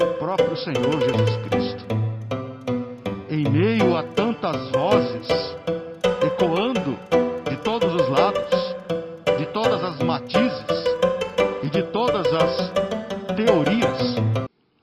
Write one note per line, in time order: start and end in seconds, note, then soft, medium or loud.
0.00 0.31 E3 medium
0.00 0.35 C4 soft
0.00 0.38 C5 medium
0.38 0.69 D3 medium
0.38 1.48 C4 soft
0.38 0.76 B4 medium
0.75 1.06 B2 soft
0.75 0.84 A4 medium
0.84 0.93 B4 medium
0.92 1.01 A4 medium
1.01 1.10 B4 medium
1.09 1.18 A4 medium
1.14 1.44 A2 soft
1.19 1.27 B4 medium
1.27 1.52 A4 medium
1.52 1.83 G2 medium
1.52 3.75 B3 soft
1.52 3.42 G4 medium
1.90 2.21 A2 medium
2.31 2.61 C3 medium
2.68 2.98 B2 medium
3.06 3.36 G2 soft
3.46 3.74 A2 soft
3.80 4.06 E3 medium
3.80 4.14 B3 medium
3.80 4.15 E4 medium
3.80 4.11 G4 medium
4.17 4.44 D3 medium
4.17 4.73 A4 medium
4.54 4.81 C3 medium
4.74 4.93 C5 medium
4.92 5.19 B2 medium
4.92 5.28 E4 medium
4.92 5.28 G4 medium
4.92 5.24 B4 medium
5.30 5.57 D3 medium
5.30 6.00 G4 medium
5.30 6.00 B4 medium
5.30 6.04 E5 medium
5.68 5.94 E3 medium
6.04 6.30 F#3 medium
6.04 6.21 A4 medium
6.04 6.21 B4 medium
6.04 6.22 D#5 medium
6.22 6.40 C5 medium
6.40 6.66 G3 medium
6.40 6.58 B4 medium
6.57 6.75 G4 medium
6.75 7.02 F#3 medium
6.75 7.06 A4 medium
7.12 7.37 E3 medium
7.12 7.62 B3 medium
7.12 7.62 E4 medium
7.12 7.57 G4 medium
7.46 7.72 D3 medium
7.65 7.83 A4 medium
7.82 8.08 E3 medium
7.82 8.00 B4 medium
7.99 8.17 C5 medium
8.17 8.43 G3 medium
8.17 8.34 D4 medium
8.17 8.34 G4 medium
8.17 8.35 B4 medium
8.35 8.53 D5 medium
8.52 8.79 F#3 medium
8.52 9.27 C5 medium
8.90 9.17 E3 medium
9.27 9.54 D3 medium
9.27 9.62 G4 medium
9.27 9.63 B4 medium
9.27 9.65 D5 medium
9.64 9.91 C3 medium
9.64 10.33 B4 medium
9.64 10.33 D5 medium
9.64 10.36 G5 medium
10.01 10.26 B2 medium
10.34 10.60 D3 medium
10.34 10.68 C5 medium
10.34 10.68 D5 medium
10.34 10.70 F#5 medium
10.69 10.95 E3 medium
10.69 10.87 D5 medium
10.86 11.05 B4 medium
11.03 11.29 F#3 medium
11.03 11.22 C5 medium
11.21 11.40 A4 medium
11.38 11.64 G3 medium
11.38 12.05 D4 medium
11.38 12.05 G4 medium
11.38 11.98 B4 medium
11.74 11.99 E3 medium
12.08 12.33 D3 medium
12.08 12.26 D5 medium
12.25 12.43 B4 medium
12.40 12.58 E3 medium
12.40 12.74 E4 medium
12.40 12.74 G4 medium
12.40 12.71 C5 medium
12.59 12.76 F#3 medium
12.76 12.94 G3 medium
12.76 13.36 D5 medium
12.92 13.10 A3 medium
13.11 13.28 G3 medium
13.29 13.46 F#3 medium
13.47 13.64 E3 medium
13.47 13.64 A4 medium
13.47 13.64 C5 medium
13.47 13.65 E5 loud
13.66 13.82 D3 medium
13.66 13.83 F#5 loud
13.82 13.98 C3 medium
13.82 14.47 C5 medium
13.82 14.47 E5 medium
13.82 14.47 G5 loud
14.00 14.16 B2 medium
14.17 14.33 A2 medium
14.36 14.47 C3 medium